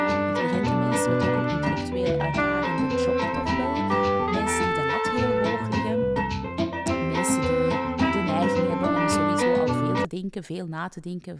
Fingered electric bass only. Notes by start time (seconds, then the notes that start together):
0.07 G2
0.63 B2
1.06 B2
1.49 D2
1.77 E2
2.06 D2
2.34 C2
2.90 E2
3.33 E2
3.77 G2
4.19 E2
4.62 F2
5.18 A2
5.60 A2
6.01 C2
6.43 F2
6.85 E2
7.42 E2
7.84 E2
8.25 G2
8.69 F#2
9.10 G2
9.67 B2